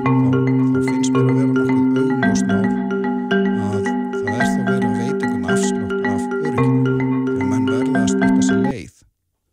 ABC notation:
X:1
M:4/4
L:1/16
Q:1/4=110
K:G
V:1 name="Marimba"
C2 G C2 G C2 G C2 G C2 G B, | B,2 G B,2 G B,2 G B,2 G B,2 G B, | B,2 G B,2 G B,2 G B,2 G B,2 G B, | C2 G C2 G C2 G C2 G C2 G B, |]
V:2 name="Marimba" clef=bass
C,2 C,6 C,8 | G,2 G,6 G,8 | G,2 G,6 G,8 | C,8 z2 G,2 G,2 G,2 |]